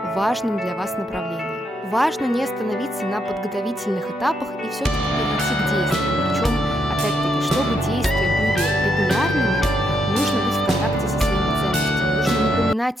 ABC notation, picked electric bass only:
X:1
M:3/4
L:1/8
Q:1/4=113
K:Glyd
V:1 name="Picked electric bass" clef=bass
z6 | z6 | z6 | D,, D,, D,, D,, D,, F,, |
D,, D,, D,2 D,, F,,, | G,,, G,,, G,,, G,,, G,,, B,,, | G,,, G,,, G,,2 G,,, C,, | D,, D,, D,, D,, D,, F,, |]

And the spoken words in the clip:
важном для вас направлении. Важно не остановиться на подготовительных этапах и все-таки перейти к действиям. Причем, опять-таки, чтобы действия были регулярными, нужно быть в контакте со своими ценностями, нужно напоминать